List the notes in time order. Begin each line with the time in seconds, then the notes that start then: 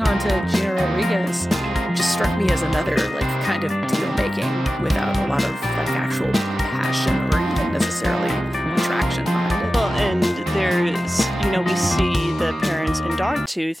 Already playing: G#3
0.05 C2 F2 F3 G#3 C4 F4 A#4, kick, closed hi-hat
0.29 D#4, kick, closed hi-hat
0.43 F2
0.53 F3 G#3 C5, snare, closed hi-hat
0.77 D#2 F3 G#3 C4 D#4 F4 D5, closed hi-hat
1.02 F3 G#3 A#4, closed hi-hat
1.26 C3 D#4 C5, closed hi-hat
1.41 F2
1.51 C2 F3 G#3 C4 F4, snare, closed hi-hat
1.64 G#4
1.76 A#4, kick, closed hi-hat
1.89 F3
2.00 F2 F3 G#3 C4 F4 D#5, snare, closed hi-hat
2.24 F2 D#4 C5, kick, closed hi-hat
2.48 C2 C3 D#3 G3 C4 G4 C5, kick, closed hi-hat
2.73 C4, kick, closed hi-hat
2.86 C2 D4
2.97 D#3 A#3 D#5, snare, closed hi-hat
3.21 C3 D#3 G3 C4 D4 G4 C5, kick, closed hi-hat
3.45 G2 A#3 D#5, closed hi-hat
3.69 G2 D4 D5, closed hi-hat
3.83 C3
3.93 D#3 G3 C4 F4 G4, snare, closed hi-hat
4.06 G4
4.17 G2 A#4, kick, closed hi-hat
4.42 C3 D#3 G3 C4 G4 C5, snare, closed hi-hat
4.66 D4 D5, kick, closed hi-hat
4.80 C2
4.89 G2 C3 D#3 G3 C4 G4 A#4, kick, closed hi-hat
5.14 C4, kick, closed hi-hat
5.27 C2 D4
5.39 D#3 A#3 C5, snare, closed hi-hat
5.62 A#1 D#3 G3 C4 G4 D5, snare, closed hi-hat
5.75 D4
5.86 C3 A#3 A#4, closed hi-hat
6.10 G2 D4 C5, closed hi-hat
6.24 C2
6.34 G2 D#3 G3 C4 G4, snare, closed hi-hat
6.59 A#4, kick, closed hi-hat
6.73 C3
6.83 C3 D#3 G3 C4 G4 D#5, closed hi-hat
7.07 C2 D4 C5, kick, closed hi-hat
7.32 F2 F3 G#3 C4 F4 C5, kick, closed hi-hat
7.56 D#4, kick, closed hi-hat
7.69 F2
7.80 F3 G#3 D#5, snare, closed hi-hat
8.04 F3 G#3 C4 D#4 F4 C5, kick, snare, closed hi-hat
8.29 C2 G#3 D#5, closed hi-hat
8.53 C3 D#4 D5, closed hi-hat
8.66 F3
8.77 F3 G#3 C4 F4, snare, closed hi-hat
8.91 G#4
9.01 C2 A#4, kick, closed hi-hat
9.26 F2 F3 G#3 C4 F4 C5, closed hi-hat
9.50 D#4 D5, kick, closed hi-hat
9.63 F2
9.74 C2 F2 F3 G#3 C4 F4 A#4, kick, closed hi-hat
9.98 D#4, kick, closed hi-hat
10.11 F2
10.22 F3 G#3 C5, snare, closed hi-hat
10.46 D#2 F3 G#3 C4 F4 D5, snare, closed hi-hat
10.59 D#4
10.71 F3 G#3 A#4, snare, closed hi-hat
10.94 C3 D#4 C5, snare, closed hi-hat
11.07 F2
11.19 C2 F3 G#3 C4 F4 G#4, snare, closed hi-hat
11.43 A#4, kick, closed hi-hat
11.55 F3
11.66 G2 F3 G#3 C4 F4 D#5 C6, snare
11.83 mid tom
11.91 F2 C5 D6
11.99 kick
12.14 D#2 A#4, kick, crash
12.39 D#2 G#3 D#6, closed hi-hat
12.51 A#3
12.62 D2 D#3 D5, snare, closed hi-hat
12.86 D#2 A#3 D#5 D6, kick, closed hi-hat
13.10 C4 A#4, closed hi-hat
13.24 D4
13.35 D2 D5 F6, closed hi-hat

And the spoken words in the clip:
on to Gina Rodriguez just struck me as another like kind of deal making without a lot of like actual passion or even necessarily attraction behind it. Well, and there's, you know, we see the parents in Dogtooth